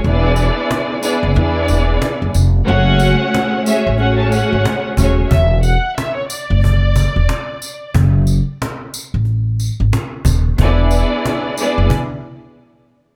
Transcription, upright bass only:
X:1
M:4/4
L:1/16
Q:"Swing 16ths" 1/4=91
K:F#m
V:1 name="Upright bass" clef=bass
E,,,3 z4 F,,, E,,2 E,,,2 z F,,, ^E,,,2 | F,,,3 z4 A,,,4 G,,, z2 ^D,,,2 | E,,,3 z4 F,,,4 E,,, z4 | F,,,3 z4 A,,,4 G,,, z2 ^D,,,2 |
E,,,3 z4 F,,, z8 |]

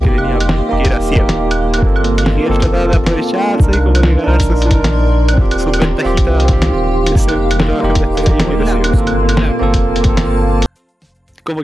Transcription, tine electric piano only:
X:1
M:4/4
L:1/8
Q:"Swing 16ths" 1/4=135
K:Gm
V:1 name="Tine electric piano"
[B,EG]3 [B,EG]2 [B,EG]3 | [B,CFA]3 [B,CFA]2 z3 | [DEB]3 [DEB]2 [DEB]3 | [CFG]3 [CFG]2 [CFG]3 |
[B,EG]3 [B,EG]2 [B,EG]3 | [B,CFA]3 [B,CFA]2 [B,CFA]3 |]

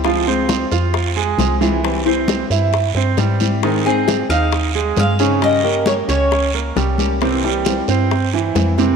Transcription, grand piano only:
X:1
M:4/4
L:1/8
Q:1/4=134
K:Cphr
V:1 name="Grand piano"
[F,F] [Cc]2 [Ff]2 [A,A]2 [=E,=E]- | [=E,=E] [Cc]2 [E=e]2 [Cc] [G,G]2 | [E,E] [Cc]2 [Ee]2 [A,A]2 [D,D]- | [D,D] [B,B]2 [Dd]2 [B,B] [G,G]2 |
[C,C] [G,G]2 [Cc]2 [=E,=E]2 [C,C] |]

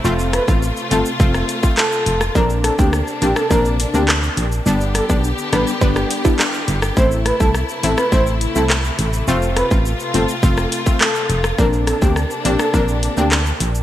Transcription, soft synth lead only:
X:1
M:4/4
L:1/16
Q:1/4=104
K:Flyd
V:1 name="Soft synth lead"
z2 B z3 A z4 z A3 z | _B z A G z2 G A B z2 G z4 | z2 A z3 B z8 z | c z B A z2 A B c z2 A z4 |
z2 B z3 A z4 z A3 z | _B z A G z2 G A B z2 G z4 |]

